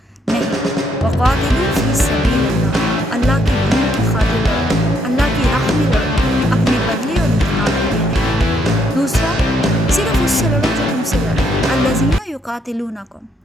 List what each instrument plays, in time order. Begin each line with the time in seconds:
0.28 snare
0.41 snare
0.53 snare
0.65 snare
0.77 snare
1.01 mid tom
1.13 mid tom
1.25 fingered electric bass A1, overdriven electric guitar A2 E3 A3, kick, open hi-hat
1.50 fingered electric bass C2, overdriven electric guitar C3 G3 C4, kick, open hi-hat
1.75 fingered electric bass A1, overdriven electric guitar A2 E3, snare, open hi-hat
2.00 fingered electric bass D2, overdriven electric guitar D3 A3 D4, kick, open hi-hat
2.24 fingered electric bass C2, overdriven electric guitar C3 G3 C4, kick, open hi-hat
2.49 fingered electric bass A1, overdriven electric guitar A2 E3, open hi-hat
2.73 fingered electric bass A1, overdriven electric guitar A2 E3 A3, snare, open hi-hat
2.97 muted distorted electric guitar stroke, muted overdriven electric guitar stroke, muted fingered electric bass stroke, open hi-hat
3.22 fingered electric bass A1, overdriven electric guitar A2 E3, kick, open hi-hat
3.47 fingered electric bass G1, overdriven electric guitar G2 D3 G3, kick, open hi-hat
3.71 fingered electric bass C2, overdriven electric guitar C3 G3 C4, snare, open hi-hat
3.96 fingered electric bass A1, overdriven electric guitar A2 E3, open hi-hat
4.20 fingered electric bass A1, overdriven electric guitar A2 E3 A3, kick, open hi-hat
4.45 fingered electric bass E2, overdriven electric guitar E3 B3 E4, kick, open hi-hat
4.70 fingered electric bass A1, overdriven electric guitar A2 E3, snare, open hi-hat
4.95 open hi-hat
5.18 fingered electric bass A1, overdriven electric guitar A2 E3 A3, kick, open hi-hat
5.43 fingered electric bass C2, overdriven electric guitar C3 G3 C4, kick, open hi-hat
5.68 fingered electric bass A1, overdriven electric guitar A2 E3, snare, open hi-hat
5.92 fingered electric bass D2, overdriven electric guitar D3 A3 D4, kick, open hi-hat
6.17 fingered electric bass C2, overdriven electric guitar C3 G3 C4, kick, open hi-hat
6.42 fingered electric bass A1, overdriven electric guitar A2 E3, open hi-hat
6.66 fingered electric bass A1, overdriven electric guitar A2 E3 A3, snare, open hi-hat
6.91 muted fingered electric bass stroke, muted overdriven electric guitar stroke, muted distorted electric guitar stroke, open hi-hat
7.16 fingered electric bass A1, overdriven electric guitar A2 E3, kick, open hi-hat
7.40 fingered electric bass G1, overdriven electric guitar G2 D3 G3, kick, open hi-hat
7.65 fingered electric bass C2, overdriven electric guitar C3 G3 C4, snare, open hi-hat
7.91 fingered electric bass A1, overdriven electric guitar A2 E3, open hi-hat
8.16 fingered electric bass A1, overdriven electric guitar A2 E3 A3, kick, open hi-hat
8.40 fingered electric bass E2, overdriven electric guitar E3 B3 E4, kick, open hi-hat
8.65 fingered electric bass A1, overdriven electric guitar A2 E3, snare, open hi-hat
8.91 open hi-hat
9.14 fingered electric bass A1, overdriven electric guitar A2 E3 A3, kick, crash
9.38 fingered electric bass C2, overdriven electric guitar C3 G3 C4, kick, open hi-hat
9.63 fingered electric bass A1, overdriven electric guitar A2 E3, snare, open hi-hat
9.88 fingered electric bass D2, overdriven electric guitar D3 A3 D4, kick, open hi-hat
10.13 fingered electric bass C2, overdriven electric guitar C3 G3 C4, kick, open hi-hat
10.37 fingered electric bass A1, overdriven electric guitar A2 E3, open hi-hat
10.62 fingered electric bass A1, overdriven electric guitar A2 E3 A3, snare, open hi-hat
10.88 muted fingered electric bass stroke, muted distorted electric guitar stroke, muted overdriven electric guitar stroke, open hi-hat
11.13 fingered electric bass A1, overdriven electric guitar A2 E3, kick, open hi-hat
11.38 fingered electric bass G1, overdriven electric guitar G2 D3 G3, kick, open hi-hat
11.61 fingered electric bass C2, overdriven electric guitar C3 G3 C4, snare, open hi-hat
11.87 fingered electric bass A1, overdriven electric guitar A2 E3, open hi-hat
12.11 fingered electric bass G1, overdriven electric guitar G2 D3 G3, kick, open hi-hat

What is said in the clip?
نہیں وقاتلو فی سبیل اللہ اللہ کی دین کی خاطر لڑو، اللہ کی راہ میں لڑو، اپنے بدلے اور انتقام کے لیے نہیں۔ دوسرا، صرف اس سے لڑو جو تم سے لڑے اللہ زینہ یو نہ کم